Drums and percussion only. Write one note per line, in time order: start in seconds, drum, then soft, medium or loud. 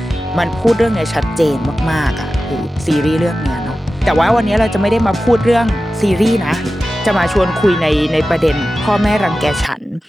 0.11 kick loud
0.11 floor tom medium
0.53 floor tom medium
0.67 snare medium
0.80 floor tom medium
0.94 mid tom medium
1.22 kick medium
1.22 floor tom medium
1.65 floor tom medium
1.65 mid tom medium
1.78 kick loud
1.78 mid tom medium
1.92 floor tom medium
2.06 kick medium
2.06 mid tom medium
2.34 kick loud
2.34 floor tom medium
2.76 floor tom medium
2.90 snare medium
3.04 floor tom medium
3.19 mid tom medium
3.46 kick medium
3.46 floor tom medium
3.88 floor tom medium
3.88 mid tom medium
4.02 kick loud
4.02 mid tom medium
4.16 floor tom medium
4.30 mid tom medium
4.57 kick loud
4.57 floor tom medium
5.00 floor tom medium
5.13 snare medium
5.27 floor tom medium
5.41 mid tom medium
5.69 kick medium
5.69 floor tom medium
6.11 floor tom medium
6.25 snare medium
6.53 snare medium
6.67 snare medium
6.81 kick medium
6.81 floor tom medium
6.81 crash medium
7.23 floor tom medium
7.36 kick medium
7.64 floor tom medium
7.64 mid tom medium
7.92 kick medium
8.20 floor tom medium
8.48 kick medium
8.62 mid tom medium
8.76 floor tom medium
9.04 kick medium
9.04 floor tom medium
9.46 floor tom medium
9.60 kick medium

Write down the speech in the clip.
มันพูดเรื่องเนี้ยชัดเจนมากๆอะไอซีรีส์เรื่องเนี้ยเนาะแต่ว่าวันนี้เราจะไม่ได้มาพูดเรื่องซีรีส์นะจะมาชวนคุยในในประเด็น พ่อแม่รังแกฉัน